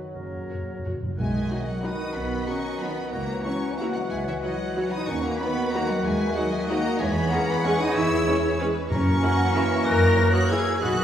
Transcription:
Already playing: trombone section D#3 F#3, bassoon F#3, french horn section B3 F#4, clarinet F#4
0.14 double bass section F#1, cello section F#2, timpani F#2, trombone section C#3, french horn section A#3, oboe A#4, flute C#5
0.30 timpani F#2
0.37 timpani F#2
0.46 timpani F#2, viola section F#4, violin section A#4 C#5
0.54 timpani F#2
0.62 timpani F#2
0.71 timpani F#2
0.79 timpani F#2
0.84 timpani F#2, viola section F#4, violin section A#4 C#5
0.95 timpani F#2
1.03 timpani F#2
1.10 timpani F#2
1.18 double bass section B1, timpani B2, bassoon D#3, cello section G#3, french horn section G#3, clarinet F#4, violin section D#5 G#5, flute E5, oboe F#5
1.50 trombone section D#3 F#3, viola section D#4 F#4
1.65 cello section F#3, french horn section F#3, flute D#5, violin section F#5
1.82 trombone section D#3 F#3, french horn section D#4, cello section D#4, viola section D#4 F#4, violin section B4, flute B5
1.86 violin section D#6
2.14 double bass section B1, french horn section B3, cello section B3, violin section D#5 B5, flute F#5
2.47 trombone section D#3 F#3, french horn section C#4, cello section C#4, viola section D#4 F#4, flute A#5, violin section C#6
2.80 trombone section D#3 F#3, cello section B3, french horn section B3, viola section D#4 F#4, flute F#5, violin section B5
3.12 double bass section C#2, bassoon E3, french horn section A#3, cello section A#3, clarinet F#4, violin section C#5 A#5, flute F#5, oboe F#5
3.43 trombone section E3 F#3, cello section C#4, french horn section C#4, viola section E4 F#4, flute A#5, violin section C#6
3.77 trombone section E3 F#3, french horn section A#3, cello section A#3, viola section E4 F#4, flute F#5, violin section F#5 A#5
3.95 cello section F#3, french horn section F#3, flute D#5, violin section F#5
4.09 double bass section C#2, cello section G#3, french horn section G#3, flute E5, violin section G#5
4.24 french horn section E3, cello section E3, flute C#5
4.28 violin section E5
4.41 trombone section E3 F#3, cello section F#3, french horn section F#3, viola section E4 F#4, flute C#5, violin section D#5 F#5
4.76 trombone section E3 F#3, viola section E4 F#4, violin section C#5
4.91 french horn section D#4, cello section D#4, flute B5, violin section D#6
5.07 double bass section D#2, bassoon D#3, french horn section C#4, cello section C#4, clarinet F#4, violin section B4 C#6, oboe F#5, flute A#5
5.22 french horn section A#3, cello section A#3, flute F#5, violin section A#5
5.40 trombone section D#3 F#3, french horn section B3, cello section B3, viola section D#4 F#4, flute F#5, violin section B5
5.72 trombone section D#3 F#3, french horn section A#3, cello section A#3, viola section D#4 F#4, flute F#5, violin section A#5
5.88 french horn section F#3, cello section F#3, flute D#5, violin section F#5
6.04 double bass section D#2, french horn section G#3, cello section G#3, violin section B4 G#5, flute E5
6.35 trombone section D#3 F#3, french horn section F#3, cello section F#3, viola section D#4 F#4, violin section D#5 F#5, flute D#5
6.52 cello section G#3, french horn section G#3, flute E5, violin section G#5
6.68 trombone section D#3 F#3, french horn section A#3, cello section A#3, viola section D#4 F#4, flute F#5, violin section A#5
6.99 double bass section E2, bassoon E3, french horn section G#3, cello section G#3, clarinet G#4, violin section C#5 G#5, oboe C#5, flute E5
7.15 cello section B3, french horn section B3, flute G#5, violin section B5
7.30 trombone section E3 G#3, cello section A#3, french horn section A#3, viola section C#4 G#4, violin section F#5 A#5, flute F#5
7.47 cello section B3, french horn section B3, flute G#5, violin section B5
7.63 trombone section E3 G#3, cello section C#4, french horn section C#4, viola section C#4 G#4, flute G#5, violin section C#6
7.80 french horn section D#4, cello section D#4, flute B5, violin section D#6
7.94 double bass section E2, french horn section E4, cello section E4, violin section E5 E6, flute C#6
8.24 trombone section E3 G#3, viola section C#4 G#4, violin section C#5
8.58 trombone section E3 G#3, viola section C#4 G#4, violin section B4
8.89 double bass section F#2, timpani F#2, trombone section E3 A#3, bassoon E3, french horn section C#4, cello section C#4, clarinet F#4, oboe A#4, violin section A#4 C#6, flute A#5
9.22 viola section E4 A#4, violin section F#5
9.54 viola section E4 A#4, violin section E5
9.84 double bass section F#2, french horn section A#4, cello section A#4, violin section D#5 A#6, flute F#6
10.16 viola section E4 A#4, violin section C#5
10.33 french horn section F#4, cello section F#4, flute D#6, violin section F#6
10.50 viola section E4 A#4, cello section G#4, french horn section G#4, flute E6, violin section G#6
10.81 double bass section B1, bassoon D#3, trombone section D#3 B3, french horn section F#4, cello section F#4, clarinet F#4, violin section B4 F#6, oboe B4, flute D#6

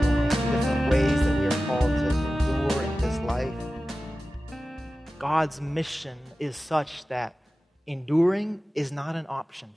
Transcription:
Already playing: reed electric piano D3 F3 A#3 D4 F4, alto saxophone D4, tonewheel organ F4 D5 A#5
0.02 fingered electric bass A1, kick, closed hi-hat, tambourine
0.17 fingered electric bass A#1
0.31 fingered electric bass C2, reed electric piano D3 F3 A#3 D4 F4, alto saxophone A#3, snare, clap, closed hi-hat, tambourine
0.61 fingered electric bass D2, alto saxophone C4, closed hi-hat, tambourine
0.91 fingered electric bass D#2, reed electric piano D#3 G3 A#3 D#4 G4, alto saxophone D4, tonewheel organ G4, kick, closed hi-hat
1.07 snare
1.21 reed electric piano D#3 G3 A#3 D#4 G4, kick, closed hi-hat, tambourine
1.37 fingered electric bass G2
1.51 reed electric piano D#3 G3 A#3 D#4 G4, alto saxophone D#4, snare, clap, closed hi-hat, tambourine
1.81 fingered electric bass D2, alto saxophone D4, kick, closed hi-hat, tambourine
1.96 fingered electric bass D#2
2.10 reed electric piano D#3 G3 A#3 D#4 G4, alto saxophone D#4, kick, closed hi-hat, tambourine
2.40 fingered electric bass D2, kick, closed hi-hat, tambourine
2.56 fingered electric bass D#2
2.69 reed electric piano D#3 G3 A#3 D#4 G4, alto saxophone G3, snare, clap, closed hi-hat, tambourine
2.99 fingered electric bass D#2, alto saxophone A3, kick, closed hi-hat, tambourine
3.28 fingered electric bass A#1, reed electric piano D3 F3 A#3 D4 F4, tonewheel organ F4 D5 A#5, kick, closed hi-hat, tambourine
3.33 alto saxophone A#3
3.59 reed electric piano D3 F3 A#3 D4 F4, closed hi-hat, tambourine
3.76 fingered electric bass D2
3.89 fingered electric bass A1, reed electric piano D3 F3 D4 F4, alto saxophone A3, snare, clap, closed hi-hat, tambourine
4.19 closed hi-hat, tambourine
4.34 fingered electric bass A#1, kick
4.48 reed electric piano D3 F3 A#3 D4 F4, closed hi-hat, tambourine
4.52 alto saxophone C4
4.78 fingered electric bass A1, kick, closed hi-hat, tambourine
4.92 fingered electric bass A#1
5.07 fingered electric bass F1, reed electric piano D3 F3 A#3 D4 F4, alto saxophone F3, snare, clap, closed hi-hat, tambourine
5.37 fingered electric bass G1, alto saxophone G3, closed hi-hat, tambourine
5.66 fingered electric bass F1, reed electric piano F3 A3 C4 F4 A4, alto saxophone A3, tonewheel organ C5 A5, kick, closed hi-hat, tambourine
5.91 alto saxophone A3
5.97 reed electric piano F3 A3 C4 F4 A4, alto saxophone A#3, closed hi-hat, tambourine
6.11 fingered electric bass A1
6.27 reed electric piano F3 C4 F4 G4 A4, snare, clap, closed hi-hat, tambourine
6.56 fingered electric bass F1, alto saxophone A3, kick, snare, closed hi-hat, tambourine
6.71 fingered electric bass G1
6.85 reed electric piano F3 A3 C4 F4 G#4, kick, closed hi-hat, tambourine
6.92 reed electric piano A4
7.16 fingered electric bass F1, kick, closed hi-hat, tambourine
7.30 fingered electric bass G1
7.44 fingered electric bass A1, reed electric piano F3 A3 C4 F4 A4, snare, clap, closed hi-hat, tambourine
7.75 kick, open hi-hat, tambourine
7.89 fingered electric bass A1

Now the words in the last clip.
morning, different ways that we are called to endure in this life. God's mission is such that enduring is not an option